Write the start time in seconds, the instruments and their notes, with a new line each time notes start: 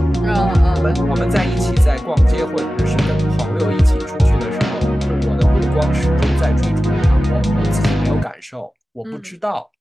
Already playing: slap bass D#2, analog polysynth F#3 A#3 C#4 F4
0.14 slap bass A#1, muted clean electric guitar stroke, closed hi-hat
0.34 analog polysynth F#3 A#3 C#4 F4, closed hi-hat
0.55 slap bass D#2, muted clean electric guitar stroke, kick, closed hi-hat
0.75 muted clean electric guitar stroke, closed hi-hat
0.95 slap bass A#1, analog polysynth F#3 A#3 C#4 F4, closed hi-hat
1.16 clean electric guitar F#3 C#4 F4, closed hi-hat
1.36 snare, closed hi-hat
1.56 analog polysynth F#3 A#3 C#4 F4, closed hi-hat
1.76 clean electric guitar A#3 B3 F#4, kick, closed hi-hat
1.98 closed hi-hat
2.16 analog polysynth F#3 D#4 A#4, kick, closed hi-hat
2.38 closed hi-hat
2.57 clean electric guitar A#3 B3 F#4, closed hi-hat
2.78 slap bass G#1, analog polysynth F#3 D#4 A#4, closed hi-hat
2.99 snare, closed hi-hat
3.19 closed hi-hat
3.38 slap bass G#2, muted clean electric guitar stroke, closed hi-hat
3.58 analog polysynth F#3 D#4 A#4, closed hi-hat
3.78 muted clean electric guitar stroke, kick, closed hi-hat
3.99 muted clean electric guitar stroke, closed hi-hat
4.19 slap bass G#1, analog polysynth F#3 D#4 A#4, clean electric guitar G#5, kick, closed hi-hat
4.40 clean electric guitar A#3 B3 F#4, closed hi-hat
4.60 clean electric guitar D#5, snare, closed hi-hat
4.80 slap bass C#2, analog polysynth F#3 A#3 B3 D#4, closed hi-hat
5.00 clean electric guitar B3 C#4 F4 C#5, closed hi-hat
5.22 closed hi-hat
5.41 slap bass C#2, analog polysynth F3 G#3 B3 D#4, kick, closed hi-hat
5.62 closed hi-hat
5.81 clean electric guitar B3 C#4 F4, closed hi-hat
6.02 slap bass C#2, analog polysynth F3 G#3 B3 D#4, closed hi-hat
6.23 snare, closed hi-hat
6.43 closed hi-hat
6.62 slap bass G#1, muted clean electric guitar stroke, closed hi-hat
6.83 analog polysynth F3 G#3 B3 D#4, closed hi-hat
7.03 slap bass C#2, muted clean electric guitar stroke, kick, closed hi-hat
7.24 muted clean electric guitar stroke, closed hi-hat
7.44 slap bass G#1, analog polysynth F3 G#3 B3 D#4, closed hi-hat
7.64 clean electric guitar B3 C#4 F4, closed hi-hat
7.85 snare, closed hi-hat
8.05 analog polysynth F3 G#3 B3 D#4, closed hi-hat